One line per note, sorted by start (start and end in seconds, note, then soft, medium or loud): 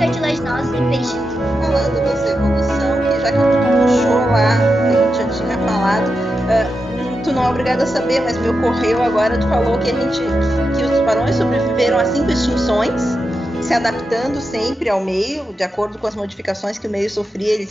0.00 0.39 E3 medium
0.00 0.47 B3 soft
0.00 0.31 E4 soft
0.00 0.23 G#4 soft
0.00 0.15 B4 soft
0.00 0.80 E5 soft
0.00 0.97 B5 soft
0.07 0.40 E3 medium
0.07 0.16 E4 soft
0.07 0.42 G#4 medium
0.07 0.15 B4 soft
0.07 0.39 B4 medium
0.07 0.16 G#5 soft
0.07 0.39 G#5 medium
0.16 0.71 B4 soft
0.25 0.63 G#4 soft
0.40 0.66 E1 medium
0.40 0.66 E2 medium
0.40 1.39 E3 medium
0.40 0.72 G#3 medium
0.40 0.73 E4 medium
0.40 0.71 B4 medium
0.40 0.72 G#5 soft
0.48 1.39 B3 soft
0.56 1.30 E4 soft
0.64 1.22 G#4 soft
0.72 1.06 B3 medium
0.72 0.80 E4 soft
0.72 1.08 G#4 medium
0.72 0.80 B4 soft
0.72 1.14 B4 soft
0.72 1.39 B4 medium
0.72 0.80 G#5 soft
0.72 1.36 G#5 medium
0.81 1.87 E5 soft
0.90 1.05 G#5 soft
0.99 1.39 B5 soft
1.06 1.38 A3 medium
1.06 1.14 E4 medium
1.06 1.37 F#4 medium
1.06 1.14 B4 soft
1.06 1.14 G#5 soft
1.15 1.39 B4 soft
1.23 1.69 G#4 soft
1.31 1.61 E4 soft
1.37 1.64 C#2 medium
1.37 2.35 C#3 medium
1.37 1.69 G#3 medium
1.37 1.71 E4 medium
1.37 2.05 C#5 medium
1.37 2.03 E5 medium
1.46 2.43 G#3 soft
1.54 2.27 C#4 soft
1.62 2.20 E4 soft
1.70 1.78 F#3 medium
1.70 2.04 D#4 medium
1.70 1.78 E4 medium
1.70 2.11 G#4 soft
1.70 1.78 C#5 soft
1.70 1.78 G#5 soft
1.79 2.75 C#5 soft
1.88 2.04 D#3 medium
1.88 2.03 E5 medium
1.96 2.92 G#5 soft
2.04 2.37 E3 medium
2.04 2.39 C#4 medium
2.04 2.13 E4 medium
2.04 2.12 C#5 soft
2.04 2.36 C#5 medium
2.04 2.84 E5 medium
2.04 2.36 E5 medium
2.04 2.12 G#5 medium
2.13 2.66 G#4 medium
2.21 2.58 E4 soft
2.28 2.51 C#4 soft
2.36 2.63 C#2 medium
2.36 3.33 C#3 medium
2.36 2.69 G#3 medium
2.36 2.68 E4 medium
2.36 2.68 C#5 medium
2.36 2.68 E5 medium
2.44 3.33 G#3 soft
2.52 3.23 C#4 medium
2.60 3.16 E4 soft
2.68 3.18 C#4 medium
2.68 2.77 E4 medium
2.68 3.31 F#4 medium
2.68 3.08 G#4 medium
2.68 3.31 C#5 medium
2.68 2.77 C#5 medium
2.68 3.31 E5 medium
2.68 2.77 G#5 medium
2.76 3.69 C#5 medium
2.85 3.00 E5 medium
2.93 3.33 G#5 medium
3.01 3.10 E4 medium
3.01 3.09 C#5 medium
3.01 3.78 E5 medium
3.01 3.09 G#5 medium
3.09 3.33 G#4 medium
3.17 3.53 E4 medium
3.24 3.45 C#4 medium
3.31 3.58 A1 medium
3.31 4.26 A2 medium
3.31 3.58 A2 medium
3.31 3.61 C#4 loud
3.31 3.95 E4 medium
3.31 3.95 C#5 medium
3.31 3.95 E5 medium
3.39 4.34 E3 medium
3.55 4.11 E4 soft
3.62 3.97 B3 loud
3.62 3.72 E4 medium
3.62 4.03 A4 medium
3.62 3.71 C#5 medium
3.62 3.71 A5 medium
3.71 4.66 C#5 medium
3.79 3.95 E5 medium
3.88 4.83 A5 medium
3.96 4.27 A3 medium
3.96 4.04 E4 medium
3.96 4.93 F#4 medium
3.96 4.26 C#5 medium
3.96 4.05 C#5 medium
3.96 4.74 E5 medium
3.96 4.27 E5 medium
3.96 4.04 A5 medium
4.04 4.57 A4 medium
4.12 4.49 E4 medium
4.20 4.41 C#4 medium
4.26 4.53 A1 medium
4.26 4.53 A2 medium
4.26 5.27 A2 medium
4.26 4.76 C#4 loud
4.26 4.91 C#5 medium
4.26 4.91 E5 medium
4.35 5.27 E3 soft
4.42 5.17 C#4 medium
4.51 5.08 E4 medium
4.58 4.67 E4 medium
4.58 5.00 A4 medium
4.58 4.66 C#5 medium
4.58 4.67 A5 medium
4.67 5.27 C#5 soft
4.75 4.92 B3 medium
4.75 4.91 E5 soft
4.84 5.27 A5 medium
4.92 5.26 A3 medium
4.92 5.25 E4 medium
4.92 5.01 E4 medium
4.92 5.00 C#5 medium
4.92 5.27 C#5 medium
4.92 5.27 E5 medium
4.92 5.00 A5 medium
5.01 5.27 A4 soft
5.10 5.27 E4 soft
5.18 5.27 C#4 soft
5.25 5.54 B1 medium
5.25 5.54 B2 medium
5.25 6.28 B2 medium
5.25 7.16 F#3 medium
5.25 7.12 D#4 medium
5.25 7.15 B4 medium
5.25 7.03 D#5 medium
5.34 6.36 F#3 soft
5.43 6.20 B3 soft
5.51 6.12 D#4 soft
5.59 5.69 D#4 soft
5.59 6.04 F#4 soft
5.59 5.67 B4 soft
5.59 5.93 D#5 medium
5.70 6.70 B4 soft
5.78 5.95 D#5 soft
5.88 6.88 F#5 soft
5.96 6.04 D#4 soft
5.96 6.04 B4 soft
5.96 6.29 C#5 medium
5.96 6.79 D#5 soft
6.05 6.62 F#4 soft
6.13 6.53 D#4 soft
6.22 6.44 B3 soft
6.29 6.57 B1 medium
6.29 6.57 B2 medium
6.29 7.33 B2 soft
6.29 6.64 B4 medium
6.38 7.33 F#3 soft
6.46 7.22 B3 soft
6.54 7.14 D#4 soft
6.63 6.72 D#4 soft
6.63 7.06 F#4 soft
6.63 6.71 B4 soft
6.63 6.99 D#5 medium
6.72 7.64 B4 soft
6.80 6.97 D#5 soft
6.89 7.33 F#5 soft
6.97 7.07 D#4 soft
6.97 7.05 B4 soft
6.97 7.32 F#5 medium
7.07 7.33 F#4 soft
7.15 7.33 D#4 soft
7.23 7.38 B3 soft
7.32 7.59 E1 medium
7.32 7.59 E2 medium
7.32 8.31 E3 soft
7.32 7.64 G#3 medium
7.32 7.66 E4 medium
7.32 7.96 B4 medium
7.32 7.95 E5 soft
7.40 7.55 B3 soft
7.48 8.15 E4 soft
7.56 8.23 B3 soft
7.64 7.99 F#3 medium
7.64 7.73 E4 soft
7.64 7.72 B4 soft
7.64 8.33 B4 medium
7.64 7.82 B4 soft
7.64 7.73 E5 soft
7.74 7.98 E5 soft
7.83 8.07 B4 soft
7.91 8.88 B5 soft
7.99 8.32 E3 medium
7.99 8.07 E4 soft
7.99 8.07 B4 soft
7.99 8.31 B4 medium
7.99 8.07 E5 soft
7.99 8.31 E5 soft
8.08 8.63 B4 soft
8.16 8.39 E4 soft
8.24 8.47 B3 soft
8.32 8.59 E1 medium
8.32 8.59 E2 medium
8.32 9.31 E3 soft
8.32 8.65 G#3 medium
8.32 9.00 G#4 medium
8.32 8.64 B4 soft
8.32 8.64 E5 soft
8.40 8.55 E4 soft
8.48 9.20 B3 soft
8.56 9.12 E4 soft
8.64 8.98 B3 medium
8.64 8.73 E4 soft
8.64 8.80 B4 soft
8.64 9.30 B4 medium
8.64 8.73 B4 soft
8.64 9.28 E5 medium
8.64 8.73 E5 soft
8.73 8.97 E5 soft
8.81 9.04 B4 soft
8.90 9.31 B5 soft
8.98 9.29 A3 medium
8.98 9.06 E4 soft
8.98 9.29 F#4 medium
8.98 9.07 B4 soft
8.98 9.76 E5 soft
8.98 9.06 E5 soft
9.06 9.30 B4 soft
9.14 9.52 E4 soft
9.21 9.30 B3 soft
9.29 9.56 C#2 medium
9.29 10.23 C#3 soft
9.29 9.61 G#3 medium
9.29 9.63 E4 medium
9.29 9.94 C#5 medium
9.29 9.93 E5 medium
9.36 10.16 G#3 soft
9.44 9.60 C#4 soft
9.53 10.00 E4 soft
9.61 9.94 F#3 medium
9.61 10.09 C#4 soft
9.61 9.96 D#4 medium
9.61 9.70 E4 soft
9.61 9.69 C#5 soft
9.61 9.69 E5 soft
9.69 9.85 C#5 soft
9.77 9.93 E5 soft
9.86 10.63 C#5 medium
9.94 10.25 E3 medium
9.94 10.24 C#4 medium
9.94 10.03 E4 medium
9.94 10.02 C#5 medium
9.94 10.24 C#5 medium
9.94 10.24 E5 medium
9.94 10.72 E5 soft
9.94 10.02 E5 medium
10.01 10.46 E4 medium
10.10 10.31 C#4 soft
10.17 10.39 G#3 soft
10.25 10.51 C#2 medium
10.25 11.21 C#3 medium
10.25 10.56 G#3 medium
10.25 10.58 E4 medium
10.25 10.56 C#5 medium
10.25 10.55 E5 medium
10.32 10.55 C#4 soft
10.40 11.11 G#3 soft
10.48 10.96 E4 soft
10.56 11.03 C#4 soft
10.56 11.04 C#4 medium
10.56 10.64 E4 medium
10.56 10.91 F#4 medium
10.56 11.19 C#5 medium
10.56 10.65 C#5 soft
10.56 11.19 E5 medium
10.56 10.64 E5 medium
10.64 10.80 C#5 soft
10.73 10.88 E5 soft
10.89 10.97 E4 medium
10.89 11.87 E4 medium
10.89 10.98 C#5 medium
10.89 11.68 E5 medium
10.89 10.98 E5 medium
10.97 11.42 E4 medium
11.05 11.35 C#4 soft
11.13 11.21 G#3 soft
11.20 11.46 A1 medium
11.20 11.46 A2 medium
11.20 12.19 A2 medium
11.20 11.51 B3 medium
11.20 11.51 C#5 medium
11.20 11.51 E5 medium
11.28 12.09 E3 soft
11.36 11.51 C#4 soft
11.44 11.93 E4 soft
11.51 11.86 A3 medium
11.51 12.01 C#4 soft
11.51 11.60 E4 medium
11.51 12.19 C#5 medium
11.51 11.60 C#5 soft
11.51 11.60 E5 medium
11.51 12.16 E5 medium
11.60 11.76 C#5 soft
11.69 11.85 E5 soft
11.77 12.19 C#5 medium
11.86 12.10 F#3 medium
11.86 11.94 E4 soft
11.86 12.17 F#4 medium
11.86 11.94 C#5 soft
11.86 12.65 E5 soft
11.86 11.94 E5 medium
11.94 12.40 E4 soft
12.02 12.19 C#4 soft
12.10 12.19 E3 soft
12.10 12.18 E3 medium
12.17 12.44 B1 medium
12.17 12.82 B2 medium
12.17 12.44 B2 medium
12.17 12.47 G#3 medium
12.17 12.51 E4 medium
12.17 12.49 B4 medium
12.17 12.49 E5 medium
12.25 13.25 G#3 soft
12.33 13.34 B3 soft
12.41 12.85 E4 soft
12.48 12.82 G#3 medium
12.48 12.85 D#4 medium
12.48 12.58 G#4 soft
12.48 13.43 G#4 soft
12.48 12.57 B4 soft
12.48 12.85 B4 medium
12.48 12.85 E5 medium
12.48 12.58 E5 soft
12.58 13.62 B4 soft
12.66 12.85 E5 soft
12.75 13.72 G#5 soft
12.83 13.12 B1 soft
12.83 13.12 B2 medium
12.83 13.19 B2 soft
12.83 13.01 E3 medium
12.83 13.19 C#4 soft
12.83 13.19 A4 soft
12.83 12.92 A4 soft
12.83 12.91 C#5 soft
12.83 13.18 G#5 soft
12.83 12.92 G#5 soft
12.92 13.19 F#3 soft
13.01 13.17 D#3 medium
13.01 13.19 A3 soft
13.09 13.19 C#4 soft
13.17 13.47 E1 soft
13.17 13.47 E2 soft
13.17 13.53 D#3 medium
13.17 14.25 E3 soft
13.17 14.73 G#4 medium
13.17 13.53 G#4 soft
13.17 13.53 G#5 soft
13.27 14.17 G#3 soft
13.35 13.53 B3 soft
13.44 13.99 G#4 soft
13.53 14.73 E3 soft
13.53 14.08 B3 soft
13.53 13.61 G#4 soft
13.53 14.73 G#4 medium
13.53 13.61 B4 soft
13.53 14.73 G#5 medium
13.53 13.62 G#5 soft
13.63 13.81 B4 soft
13.73 13.90 G#5 soft
13.82 14.71 B4 soft
13.91 13.99 G#4 soft
13.91 13.99 B4 soft
13.91 13.99 G#5 soft
13.91 14.73 G#5 soft
14.00 14.52 G#4 soft
14.09 14.34 B3 soft
14.18 14.43 G#3 soft
14.26 14.55 E1 soft
14.26 14.55 E2 soft
14.26 14.73 E3 soft
14.35 14.61 B3 soft
14.44 14.73 G#3 soft
14.53 14.73 G#4 soft
14.62 14.73 B3 soft
14.62 14.70 G#4 soft
14.62 14.70 B4 soft
14.62 14.70 G#5 soft